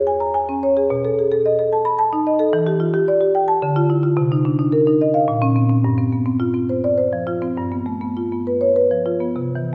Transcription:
Already playing: E2 G#4
0.07 G#5
0.20 A#5
0.34 G#5
0.49 C#4
0.63 C#5
0.77 G#4
0.90 B2
1.05 A4
1.19 G#4
1.32 A4
1.46 D#5
1.59 A4
1.73 A5
1.85 B5
1.99 A5
2.13 D#4
2.27 D#5
2.39 A4
2.53 E3
2.67 G4
2.80 F4
2.94 G4
3.08 D5
3.21 G4
3.35 G5
3.48 A5
3.62 D3
3.76 F4
3.90 E4
4.03 F4
4.17 C3
4.32 D#4
4.45 D4
4.59 D#4
4.72 A#4
4.87 D#4
5.01 D#5
5.14 F5
5.28 A#2
5.42 C#4
5.56 C4
5.69 C#4
5.84 G2
5.98 C4
6.12 B3
6.26 C4
6.40 F4
6.54 C4
6.69 C5
6.84 D5
6.98 C5
7.13 F3
7.27 F4
7.42 C4
7.57 G2
7.72 B3
7.86 A3
8.01 B3
8.17 F4
8.32 B3
8.47 B4
8.61 C#5
8.76 B4
8.91 F3
9.06 F4
9.20 B3
9.36 C3
9.55 E3

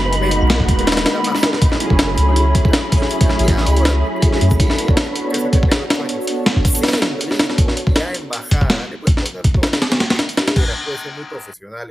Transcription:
Already playing: F#1 G#3 B3 D#4 F#4 A#4 B5
0.12 G#3 A#3 B3 D#4 F#4, closed hi-hat
0.31 closed hi-hat
0.41 B1
0.50 snare, closed hi-hat
0.60 kick
0.68 D#1 G#3 A#3 B3 D#4 F#4, kick, closed hi-hat
0.79 closed hi-hat
0.87 snare, closed hi-hat
0.92 snare, closed hi-hat
0.97 snare, closed hi-hat
1.06 snare, closed hi-hat
1.24 closed hi-hat
1.35 snare
1.43 G#3 B3 D#4 F#4 A#4, snare, closed hi-hat
1.53 snare
1.61 F#3 A3 C#4 E4 G#4, kick, closed hi-hat
1.72 snare
1.80 closed hi-hat
1.90 F#1, kick
1.99 snare, closed hi-hat
2.17 C#2 F#3 A3 C#4 E4 G#4, closed hi-hat
2.36 closed hi-hat
2.55 kick, closed hi-hat
2.65 kick
2.73 snare, closed hi-hat
2.92 F#3 A3 C#4 E4 G#4, kick, closed hi-hat
3.02 snare
3.10 F#3 A3 C#4 E4 G#4, closed hi-hat
3.21 kick, closed hi-hat
3.29 snare
3.39 A1, closed hi-hat
3.48 kick, closed hi-hat
3.58 snare
3.66 C#2 F#3 A3 C#4 E4 G#4, closed hi-hat
3.77 closed hi-hat
3.85 snare, closed hi-hat
4.22 F#3 A3 C#4 E4 G#4, kick, closed hi-hat
4.32 snare
4.41 F#2, closed hi-hat
4.51 C#2, kick
4.59 B3 D4 F#4 A4 C#5, kick, closed hi-hat
4.70 snare
4.78 closed hi-hat
4.88 kick
4.97 snare, closed hi-hat
5.15 B3 D4 F#4 A4 C#5, closed hi-hat
5.34 closed hi-hat
5.53 kick, closed hi-hat
5.63 kick
5.72 snare, closed hi-hat
5.90 B3 D4 F#4 A4 C#5, snare, closed hi-hat
6.09 B3 D4 F#4 A4 C#5, closed hi-hat
6.27 closed hi-hat
6.46 snare, closed hi-hat
6.56 kick
6.64 B3 D4 F#4 A4 C#5, kick, closed hi-hat
6.75 closed hi-hat
6.83 snare, closed hi-hat
6.88 snare, closed hi-hat
6.93 snare, closed hi-hat
7.02 snare, closed hi-hat
7.21 closed hi-hat
7.31 snare
7.39 B3 D4 F#4 A4 C#5, snare, closed hi-hat
7.50 snare
7.58 kick, closed hi-hat
7.68 snare
7.77 closed hi-hat
7.87 kick
7.96 snare, closed hi-hat
8.14 closed hi-hat
8.33 closed hi-hat
8.51 kick, closed hi-hat
8.61 kick
8.70 snare, closed hi-hat
9.07 kick, closed hi-hat
9.17 snare
9.26 closed hi-hat
9.44 kick, closed hi-hat
9.54 kick
9.63 snare, closed hi-hat
9.73 snare, closed hi-hat
9.82 snare, closed hi-hat
9.92 snare, closed hi-hat
10.00 snare, closed hi-hat
10.10 snare, closed hi-hat
10.19 snare, closed hi-hat
10.29 closed hi-hat
10.37 snare, closed hi-hat
10.48 snare, closed hi-hat
10.56 kick, crash

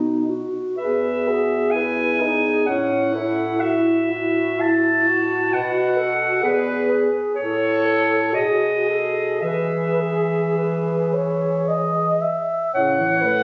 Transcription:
Already playing: B2 B3 D#4
0.29 F#4
0.78 E2 G#4 B4 E5
1.27 F#4 G#4
1.71 E4 G#5
1.75 B4
2.20 D#4 G#4
2.66 A2 C#4 C#5 F#5
3.12 E4 A4
3.60 E4 F#4 E5
4.10 E4 F#4
4.59 E4 F#4 A5
5.07 F#4
5.52 B2 B4 F#5
5.97 A4
6.42 E2 G#4 B4
6.90 G#4
7.35 A2 A4 C#5
7.85 A4
8.32 B2 F#4 G#4 D#5
8.84 G#4
8.89 A4
9.39 E3 G#4 E5
9.44 B4
10.00 G#4
10.57 B4
11.13 C#5
11.68 D#5
12.21 E5
12.74 A2 C#3 C#5 F#5
12.99 E3
13.21 A3 B4

